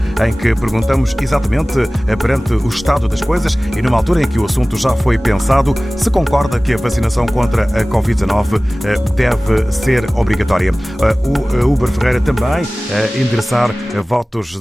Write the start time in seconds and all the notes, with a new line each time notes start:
Already playing: C#4 D#4 F#4 A#4 C#5
0.06 low conga
0.16 C#2 C#4, cross-stick, djembe slap, djembe tone, shaker
0.31 high conga, shaker
0.42 C#2 B3 F#4 B4, kick, djembe tone, shaker
0.56 C#4, high conga, low conga, shaker
0.68 djembe tone, shaker
0.82 C#2 C#5, shaker
0.93 kick, djembe tone, shaker
1.07 B3
1.18 G#1, cross-stick, djembe slap, djembe tone, high conga, shaker
1.32 G#3, shaker
1.44 kick, djembe tone, shaker
1.58 C#2, shaker
1.69 F#4, djembe tone, djembe bass, shaker
1.85 shaker
1.94 C#2 G#3, kick, djembe tone, shaker
2.09 high conga, djembe bass
2.19 C#2 C#4, cross-stick, djembe tone, shaker
2.34 high conga, low conga, shaker
2.46 C#2 G#3 C#4 E4 A#4, kick, djembe tone, shaker
2.59 C#4, high conga, low conga, shaker
2.71 djembe tone, shaker
2.85 C#2 C#5, djembe bass, shaker
2.97 kick, djembe tone, shaker
3.10 A#3, low conga, shaker
3.21 G#1, cross-stick, djembe slap, high conga, djembe tone, shaker
3.36 G#3, shaker
3.47 kick, djembe tone, shaker
3.61 C#2, shaker
3.72 F#4, djembe tone, low conga, djembe bass, shaker
3.87 kick, cross-stick, shaker
3.98 G#1 G#3, kick, djembe tone, shaker
4.12 low conga, shaker
4.23 C#2 C#4, cross-stick, djembe slap, djembe tone, shaker
4.38 high conga, shaker
4.49 C#2 B3 C#4 G#4 C#5, kick, djembe tone, shaker
4.63 C#4, high conga, low conga, shaker
4.75 djembe tone, shaker
4.88 C#2 C#5, shaker
5.00 kick, djembe tone, shaker
5.14 B3
5.25 G#1, cross-stick, djembe slap, djembe tone, high conga, shaker
5.40 G#3, shaker
5.50 kick, djembe tone, shaker
5.65 C#2, shaker
5.76 F#4, djembe tone, djembe bass, shaker
5.91 shaker
6.01 C#2 G#3, kick, djembe tone, shaker
6.16 high conga, djembe bass
6.27 C#2 C#4, cross-stick, djembe tone, shaker
6.41 high conga, low conga, shaker
6.52 C#2 A#3 D#4 F#4, kick, djembe tone, shaker
6.66 C#4, high conga, low conga, shaker
6.77 djembe tone, shaker
6.92 C#2 C#5, djembe bass, shaker
7.03 kick, djembe tone, shaker
7.18 A#3, low conga
7.28 G#1, cross-stick, djembe slap, high conga, djembe tone, shaker
7.43 G#3, shaker
7.53 kick, djembe tone, shaker
7.68 C#2, shaker
7.79 F#4, djembe tone, low conga, djembe bass, shaker
7.94 kick, shaker
8.03 C#2 G#3, kick, djembe tone, shaker
8.18 low conga
8.29 C#2 C#4, cross-stick, djembe slap, djembe tone, shaker
8.45 high conga, shaker
8.55 C#2 B3 B4, kick, djembe tone, shaker
8.70 C#4, high conga, low conga, shaker
8.81 djembe tone, shaker
8.95 C#2 C#5, shaker
9.06 kick, djembe tone, shaker
9.21 B3
9.31 G#1, cross-stick, djembe slap, high conga, djembe tone, shaker
9.46 G#3, shaker
9.56 kick, djembe tone, shaker
9.71 C#2, shaker
9.83 F#4, djembe tone, djembe bass, shaker
9.97 shaker
10.08 C#2 G#3, kick, djembe tone, shaker
10.22 high conga, djembe bass
10.33 C#2 C#4, cross-stick, djembe tone, shaker
10.48 high conga, low conga, shaker
10.58 C#2 G#3 C#4 E4 F#4 A#4, kick, djembe tone, shaker
10.73 C#4, high conga, low conga, shaker
10.84 djembe tone, shaker
10.99 C#2 C#5, djembe bass, shaker
11.10 kick, djembe tone, shaker
11.24 A#3, low conga, shaker
11.35 G#1, cross-stick, djembe slap, high conga, djembe tone, shaker
11.50 G#3, shaker
11.61 kick, djembe tone, shaker
11.75 C#2, shaker
11.86 E4, djembe tone, high conga, low conga, djembe bass, shaker
12.00 G#3, kick, cross-stick, high conga, shaker
12.12 C#2 F#4, kick, djembe tone, shaker
12.26 A#3, low conga, shaker
12.37 C#2 G#4, cross-stick, djembe slap, djembe tone, shaker
12.51 high conga, shaker
12.63 B3 C#4 E4 G#4 C#5, downlifter, shaker
12.77 C#4, shaker
12.88 shaker
13.02 C#5, shaker
13.14 shaker
13.28 B3
13.39 cross-stick, shaker
13.53 G#3, shaker
13.65 shaker
13.79 shaker
13.89 F#4, shaker